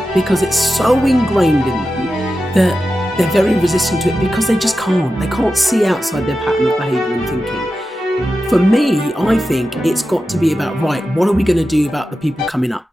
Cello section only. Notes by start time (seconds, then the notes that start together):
0.07 E2
2.10 F#2
3.14 E2
4.14 C2
5.15 C2
6.18 D2
7.20 G2
8.21 C3
9.24 C3
9.75 D3
10.28 G2
11.35 D2
12.39 B4